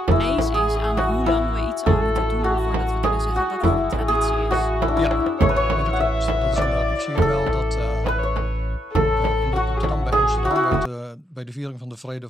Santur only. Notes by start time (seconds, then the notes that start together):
Already playing: F#4 G#4
0.11 E4
0.54 G#4
0.97 F#4
1.26 E4
1.86 A4
2.44 F#4
3.04 G#4
3.36 F#4
3.64 E4
4.08 G#4
4.51 F#4
4.82 E4
4.88 D4
4.97 E4
5.42 C#5
5.49 B4
5.56 C#5
5.93 F#5
6.00 E5
6.53 E5
6.61 D5
7.22 A4
8.08 B4
8.23 C#5
8.95 A4
9.56 F#4
10.12 G#4
10.45 F#4
10.51 E4
10.56 F#4
10.74 F#4